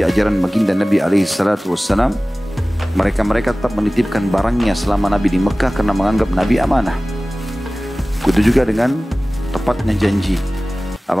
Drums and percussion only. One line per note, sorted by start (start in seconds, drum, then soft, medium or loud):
0.09 kick loud
0.09 snare medium
1.90 kick loud
1.90 closed hi-hat medium
2.12 closed hi-hat medium
2.35 closed hi-hat medium
2.57 kick medium
2.57 cross-stick loud
2.57 closed hi-hat medium
2.80 clap loud
2.80 closed hi-hat medium
3.03 kick loud
3.03 closed hi-hat medium
3.25 closed hi-hat medium
3.48 closed hi-hat medium
3.70 closed hi-hat medium
3.92 closed hi-hat medium
4.05 cross-stick loud
4.15 closed hi-hat medium
4.38 kick medium
4.38 closed hi-hat medium
4.60 clap loud
4.60 closed hi-hat medium
4.83 kick loud
4.83 closed hi-hat medium
5.05 closed hi-hat medium
5.28 closed hi-hat medium
5.50 kick loud
5.50 closed hi-hat medium
5.73 closed hi-hat medium
5.96 closed hi-hat medium
6.18 kick medium
6.18 cross-stick loud
6.18 closed hi-hat medium
6.41 clap loud
6.41 closed hi-hat medium
6.63 kick loud
6.63 closed hi-hat medium
6.86 closed hi-hat medium
7.09 closed hi-hat medium
7.31 closed hi-hat medium
7.53 closed hi-hat medium
7.66 cross-stick loud
7.76 closed hi-hat medium
7.99 kick medium
7.99 open hi-hat medium
8.21 clap loud
8.21 closed hi-hat medium
8.44 kick loud
8.44 closed hi-hat soft
8.51 closed hi-hat medium
8.59 closed hi-hat soft
9.11 kick loud
9.11 closed hi-hat medium
9.34 closed hi-hat medium
9.57 closed hi-hat medium
9.79 kick medium
9.79 cross-stick loud
9.79 closed hi-hat medium
10.02 clap loud
10.02 closed hi-hat medium
10.24 kick loud
10.24 closed hi-hat medium
10.47 closed hi-hat medium
10.70 closed hi-hat medium
10.92 closed hi-hat medium